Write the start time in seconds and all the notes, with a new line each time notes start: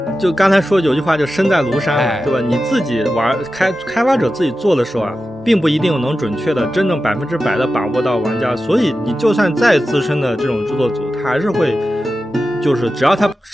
0.07 D2
0.60 D3
0.88 D3
1.45 C5
1.71 A2 D5
1.98 C5
2.23 D3 A4
2.51 D3 C5
2.80 D5
3.05 C5
3.32 D2 A4
3.62 C5
3.87 F#4
4.16 D3
4.97 A2
5.79 D3
6.32 F#4
6.59 D2 D4
7.15 D3
7.40 F#4
7.44 D3
7.94 F#4
8.25 A2 A4
8.77 D4
9.07 D3
9.57 F4
9.87 D2 F#4
10.38 G#4
10.69 D3
11.53 A2 G#4
12.05 A4
12.34 D3 F4
12.87 F#4
13.18 D2 A4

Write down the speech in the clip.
就刚才说有句话，就身在庐山嘛，对吧？你自己玩开开发者自己做的时候啊，并不一定能准确的、真正百分之百的把握到玩家，所以你就算再资深的这种制作组，他还是会，就是只要他